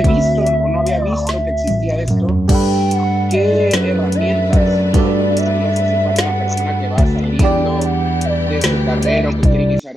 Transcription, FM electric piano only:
\new Staff \with { instrumentName = "FM electric piano" } { \time 6/8 \key g \major \tempo 4. = 49 <d a c' fis' b' e''>2. | <d' g' a' b'>2. | <g d' fis' a' d''>2. | <e d' e' g' d''>2. | }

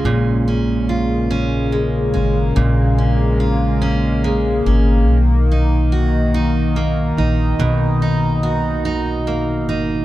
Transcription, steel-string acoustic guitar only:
\new Staff \with { instrumentName = "Steel-string acoustic guitar" } { \time 6/8 \key bes \minor \tempo 4. = 48 bes,8 des'8 f'8 des'8 aes8 des'8 | bes,8 des'8 f'8 des'8 aes8 des'8 | r8 ees'8 ges'8 ees'8 bes8 ees'8 | ces8 ees'8 ges'8 ees'8 bes8 ees'8 | }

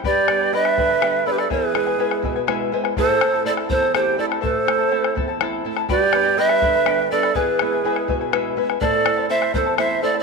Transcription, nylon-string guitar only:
\new Staff \with { instrumentName = "Nylon-string guitar" } { \time 6/8 \key g \mixolydian \tempo 4. = 82 g,8 <g b d'>8 <g b d'>8 d8 <g b d'>8 <g b d'>8 | e,8 <gis b e'>8 <gis b e'>8 b,8 <gis b e' e''>8 <gis b e' c''>8 | a,8 <a c' e'>8 <a c' e'>8 e,8 <a c' e'>8 <a c' e'>8 | a,8 <a c' e'>8 <a c' e'>8 e,8 <a c' e'>8 <a c' e'>8 |
g,8 <g b d'>8 <g b d'>8 d8 <g b d'>8 <g b d'>8 | e,8 <gis b e'>8 <gis b e'>8 b,8 <gis b e'>8 <gis b e'>8 | a,8 <a c' e'>8 <a c' e'>8 e,8 <a c' e'>8 <a c' e'>8 | }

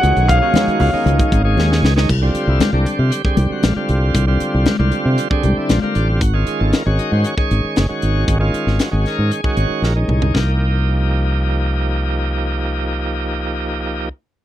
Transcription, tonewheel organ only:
<<
  \new Staff \with { instrumentName = "Tonewheel organ" } { \time 4/4 \key c \minor \tempo 4 = 116 r1 | r8 g'16 e'16 f'16 bes16 d'16 f'16 g'16 aes'16 g'16 fis'16 f'4~ | f'4 r4 r16 aes'16 g'16 e'16 f'16 bes16 d'16 f'16 | ges'16 r16 aes'16 a'16 bes'16 des''16 ees''16 c''16 des''2 |
r4 ges'8 bes'8 aes'8 des''8 bes'8 r8 | r1 | r1 | }
  \new Staff \with { instrumentName = "Tonewheel organ" } { \time 4/4 \key c \minor <ees aes des' ges'>8. <ees aes des' ges'>4 <ees aes des' ees'>4 <ees aes des' aes'>4 <ees aes des' ees'>16 | r16 <d g c' f'>4 <d g c' d'>4 <d g c' g'>4 <d g c' f'>8.~ | <d g c' f'>16 <d g c' f'>4 <d g c' f'>4 <d g c' d'>4 <d g c' f'>8. | r16 <ees aes des' f'>4 <ees aes des' ges'>4 <ees aes des' aes'>4 <ees aes des' ges'>8.~ |
<ees aes des' ges'>16 <ees aes des' f'>4 <ees aes des' aes'>4 <ees aes des' ges'>4 <ees aes des' ees'>8. | <f bes ees' g'>1~ | <f bes ees' g'>1 | }
>>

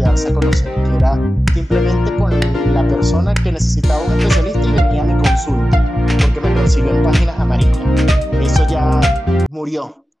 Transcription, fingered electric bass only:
\new Staff \with { instrumentName = "Fingered electric bass" } { \clef bass \time 4/4 \key bes \major \tempo 4 = 127 bes,,8 c,4 c,8. c,16 g,16 c,8. bes,,8~ | bes,,8 bes,,4 bes,,8. bes,,16 f,16 bes,,8. bes,,8 | r8 bes,,4 bes,,8. bes,,16 bes,,4 bes,,8~ | bes,,8 bes,,4 bes,,8. bes,,16 bes,,4 bes,,8~ |
bes,,8 c,4 c,8. c,16 c,4 f,8 | }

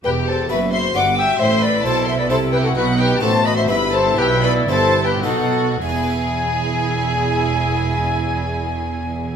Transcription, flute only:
\new Staff \with { instrumentName = "Flute" } { \time 3/4 \key b \phrygian \tempo 4 = 120 b'8 c''8 e''8 e''8 fis''8 g''8 | e''8 d''8 c''8 e''16 d''16 c''8 b'16 a'16 | b'8 b'8 c''8 dis''16 e''16 e''8 c''8 | b'8 d''8 \tuplet 3/2 { c''4 b'8 } a'4 |
gis''2.~ | gis''2. | }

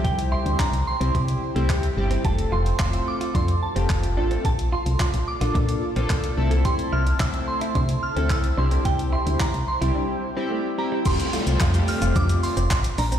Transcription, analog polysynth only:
\new Staff \with { instrumentName = "Analog polysynth" } { \time 4/4 \key f \major \tempo 4 = 109 <g c' e' g'>4 r8. <g c' e' g'>8. r16 <g c' e' g'>8 r16 <g c' e' g'>16 r16 | <a c' f' a'>8. r16 <a c' f' a'>4~ <a c' f' a'>16 r8 <a c' f' g'>8 r16 <a c' f' a'>8 | r4. r16 <bes d' f' a'>8. r16 <bes d' f' a'>8 r16 <a c' e' a'>8~ | <a c' e' a'>8. r16 <a c' e' c''>4~ <a c' e' c''>16 r8 <a c' e' a'>8 r16 <g c' e' g'>8~ |
<g c' e' g'>4 r8. <g c' e' g'>8. r16 <g c' e' g'>8 r16 <g c' e' g'>16 r16 | <g a c' g'>16 r16 <g a c' f' a'>8 r16 <g a c' f' g'>4. r4 r16 | }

